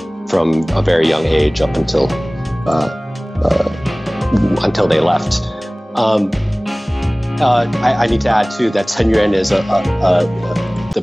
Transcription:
Already playing: G#3 A#3 C#4 F4 G#4 A#4 C#5 G5
0.33 closed hi-hat
0.53 closed hi-hat
0.68 G#1, snare, closed hi-hat
0.89 closed hi-hat
1.03 C3 G#3 F4, open hi-hat
1.08 G4
1.24 kick
1.39 A#1, kick, closed hi-hat
1.60 closed hi-hat
1.75 closed hi-hat
1.96 snare
2.10 C#5, snare, closed hi-hat
2.45 A#1, closed hi-hat
2.66 D#5
2.81 F5, closed hi-hat
3.15 closed hi-hat
3.35 D#2, kick
3.51 C#5, snare, closed hi-hat
3.71 snare
3.86 A#1 G#3 C4 F4, snare, closed hi-hat
3.91 G4
4.06 C#5, snare, closed hi-hat
4.21 A#1 C5, kick, closed hi-hat
4.56 closed hi-hat
4.77 C#5
4.92 D#5, snare, closed hi-hat
5.12 snare
5.26 A#1, kick, closed hi-hat
5.61 closed hi-hat
5.97 closed hi-hat
6.18 closed hi-hat
6.33 G#1, snare, closed hi-hat
6.52 closed hi-hat
6.66 G#3 C#4 F4, open hi-hat
6.71 G#4
6.88 kick
7.02 A#1 G#3 G#4, kick, closed hi-hat
7.23 closed hi-hat
7.37 closed hi-hat
7.58 snare
7.73 C#5, snare, closed hi-hat
8.08 C#2, closed hi-hat
8.31 D#5
8.43 F5, closed hi-hat
8.79 closed hi-hat
8.99 D#2, kick
9.14 C#5, snare, closed hi-hat
9.35 snare
9.49 A#1 C4 C#4 F4 G#4, snare, closed hi-hat
9.71 C#5
9.85 A#1 A#4, kick, closed hi-hat
10.20 closed hi-hat
10.43 C5
10.56 C#5, snare, closed hi-hat
10.76 snare

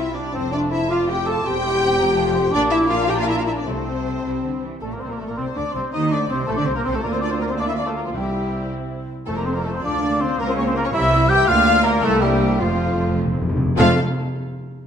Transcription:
Already playing: C2 C3 C4 E4 E5
0.14 G3 D4 E4 D5
0.32 F1 F2 C4 C5 A5
0.50 A3 D4 F4 D5
0.69 C4 E4 E5
0.89 A3 F4 F5 D6
1.09 C4 G4 G5
1.26 A3 F4 A4 A5
1.44 E1 E2 C4 G4 G5 C6
1.65 G3 E4
1.84 C4
1.98 F1 F2 C4 A#5
2.16 A3 F4 A5
2.34 C4 C6
2.51 A#1 A#2 A#3 D4 D5 D6
2.70 E4 E5
2.88 F4 F5
3.07 G4 G5 A#5
3.16 F4 F5
3.26 E4 E5
3.35 F4 F5
3.45 E4 E5
3.55 D4
3.59 D5
3.65 C2 C3 A3 C4 C5 A5
4.23 C2 C3 G3 C4
4.43 D3
4.63 E3
4.80 A1 A2 A3 A4 D5 A5
4.89 A#2 A#3 A#4 A#5
4.98 C2 C3 C4 C5 C6
5.03 C4 C5
5.07 A#2 A#3 A#4 A#5
5.12 A#3 A#4
5.17 A1 A2 A3 A4 A5
5.22 A4
5.27 A#2 A#3 A#4 A#5
5.31 A#4
5.36 C2 C3 C4 C5 C6
5.55 D2 D3 D4 D5 D6
5.72 C2 C3 C4 C5 C6
5.92 D#2 D#3 D#4 C5 D#5 D#6
6.11 D2 D3 D4 D5 D6
6.29 C2 C3 C4 C5 C6
6.46 A1 A2 A3 A4 C5 A5
6.55 D3 D4 D5 D6
6.60 D4
6.64 C2 C3 C4 C5 C6
6.75 A#2 A#3 A#4 A#5
6.84 C2 C3 C4 C5 C6
6.93 A2 A3 A4 A5
7.02 D2 A#3 F4 A#4 D5 A#5
7.12 C4 C5 C6
7.21 D4 D5 D6
7.30 C4 C5 C6
7.39 A#3 A#4 A#5
7.48 C4 C5 C6
7.57 A#3 D4 F4 D5 F5 D6
7.61 D5
7.65 E4 E5
7.69 E6
7.75 D4 D5 D6
7.84 A3 A4 A5
7.88 A4
7.94 A#3 A#4 A#5
8.03 F3 F4
8.08 F5
8.13 C2 C3 G3 C4 E4 G4 E5
8.17 G5
9.26 F1 F2 A3 F4 A4 C5 A5
9.35 A#3 A#4 A#5
9.44 C4 A4 C5 C6
9.53 A#3 A#4 A#5
9.62 A3 F4 A4 A5
9.72 C4 C5
9.76 C6
9.80 D2 D4 F4 D5 F5 D6
9.84 D2 D4
10.02 A#3 D4
10.20 C4 D4 F4 C5 C6
10.38 C#2 A#3 C#4 F4 A#4 A#5
10.47 C4 C5 C6
10.54 C#4 C#5
10.58 A#3 C#4 C#5 C#6
10.63 C4 C5
10.67 C6
10.74 A#3 C#4 F4 A#4 A#5
10.83 C#4 C#5 C#6
10.91 C2 E3 E4 G4 E5 E6
10.95 E5
11.13 G3 E4
11.28 E3 G4 G5 G6
11.47 D2 A#3 F4 D5 F5 F6
11.83 A#3 A#4 A#5
12.01 C2 A3 A#3 E4 A4 E5 A5
12.21 G3 G4 G5
12.31 D4
12.58 F1 F2 F3 A3 C4 F4 C5 F5
12.68 F2
12.76 F2
12.84 F2
13.00 F2
13.08 F2
13.17 F2
13.25 F2
13.33 F2
13.42 F2
13.49 F2
13.57 F2
13.65 F2
13.77 F1 F2 A3 C4 F4 A4 F5

